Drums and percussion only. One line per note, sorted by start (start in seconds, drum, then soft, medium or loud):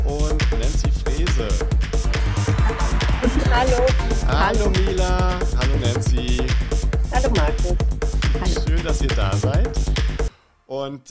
0.08 open hi-hat medium
0.19 open hi-hat loud
0.30 closed hi-hat medium
0.30 high bongo soft
0.41 kick loud
0.41 clap loud
0.41 closed hi-hat medium
0.52 closed hi-hat medium
0.52 high bongo medium
0.63 open hi-hat loud
0.74 closed hi-hat medium
0.85 kick loud
0.85 closed hi-hat medium
0.85 high bongo soft
0.95 closed hi-hat medium
1.06 open hi-hat loud
1.06 high bongo medium
1.17 closed hi-hat medium
1.28 kick loud
1.28 clap loud
1.28 closed hi-hat medium
1.39 closed hi-hat medium
1.39 high bongo soft
1.50 open hi-hat loud
1.61 high bongo medium
1.71 kick loud
1.71 closed hi-hat medium
1.82 clap soft
1.82 closed hi-hat medium
1.93 open hi-hat loud
1.93 high bongo soft
2.04 closed hi-hat soft
2.15 kick loud
2.15 clap loud
2.15 closed hi-hat medium
2.15 high bongo medium
2.26 closed hi-hat medium
2.37 open hi-hat loud
2.48 closed hi-hat medium
2.48 high bongo soft
2.58 kick loud
2.58 closed hi-hat medium
2.69 closed hi-hat medium
2.69 high bongo medium
2.80 open hi-hat loud
2.91 closed hi-hat medium
3.02 kick loud
3.02 clap loud
3.02 closed hi-hat medium
3.02 high bongo soft
3.13 closed hi-hat medium
3.24 open hi-hat loud
3.24 high bongo medium
3.34 closed hi-hat soft
3.45 kick loud
3.45 closed hi-hat medium
3.56 open hi-hat medium
3.56 high bongo soft
3.67 open hi-hat loud
3.78 high bongo medium
3.89 kick loud
3.89 clap loud
3.89 closed hi-hat medium
4.00 closed hi-hat soft
4.11 open hi-hat loud
4.11 high bongo soft
4.21 closed hi-hat medium
4.32 kick loud
4.32 closed hi-hat medium
4.32 high bongo medium
4.43 closed hi-hat medium
4.54 open hi-hat loud
4.65 high bongo soft
4.76 kick loud
4.76 clap loud
4.76 closed hi-hat medium
4.87 closed hi-hat medium
4.87 high bongo medium
4.98 open hi-hat loud
5.08 closed hi-hat medium
5.19 kick loud
5.19 closed hi-hat medium
5.19 high bongo soft
5.30 clap soft
5.30 closed hi-hat soft
5.41 open hi-hat loud
5.41 high bongo medium
5.52 closed hi-hat soft
5.63 kick loud
5.63 clap loud
5.63 closed hi-hat medium
5.74 closed hi-hat medium
5.74 high bongo soft
5.84 open hi-hat loud
5.95 high bongo medium
6.06 kick loud
6.06 closed hi-hat medium
6.17 closed hi-hat soft
6.17 high bongo soft
6.28 open hi-hat loud
6.39 high bongo medium
6.50 kick loud
6.50 clap loud
6.50 closed hi-hat medium
6.61 closed hi-hat medium
6.71 open hi-hat loud
6.71 high bongo soft
6.82 closed hi-hat soft
6.93 kick loud
6.93 closed hi-hat medium
6.93 high bongo medium
7.04 open hi-hat medium
7.15 open hi-hat loud
7.26 closed hi-hat medium
7.26 high bongo soft
7.37 kick loud
7.37 clap loud
7.37 closed hi-hat medium
7.48 closed hi-hat medium
7.48 high bongo medium
7.58 open hi-hat loud
7.69 closed hi-hat medium
7.80 kick loud
7.80 closed hi-hat medium
7.80 high bongo soft
7.91 closed hi-hat medium
8.02 open hi-hat loud
8.02 high bongo medium
8.13 closed hi-hat medium
8.24 kick loud
8.24 clap loud
8.24 closed hi-hat medium
8.35 closed hi-hat medium
8.35 high bongo soft
8.45 open hi-hat loud
8.56 high bongo medium
8.67 kick loud
8.67 closed hi-hat medium
8.78 clap soft
8.78 closed hi-hat medium
8.89 open hi-hat loud
8.89 high bongo soft
9.00 closed hi-hat medium
9.11 kick loud
9.11 clap loud
9.11 closed hi-hat medium
9.11 high bongo medium
9.21 closed hi-hat medium
9.32 open hi-hat loud
9.43 closed hi-hat medium
9.43 high bongo soft
9.54 kick loud
9.54 closed hi-hat medium
9.65 closed hi-hat medium
9.65 high bongo medium
9.76 open hi-hat medium
9.87 closed hi-hat medium
9.98 kick loud
9.98 clap loud
9.98 closed hi-hat medium
9.98 high bongo soft
10.08 closed hi-hat medium
10.19 open hi-hat loud
10.19 high bongo medium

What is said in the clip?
und Nancy Frese. Hallo. Hallo Mila. Hallo Nancy. Hallo Markus. Hallo. Schön, dass ihr da seid und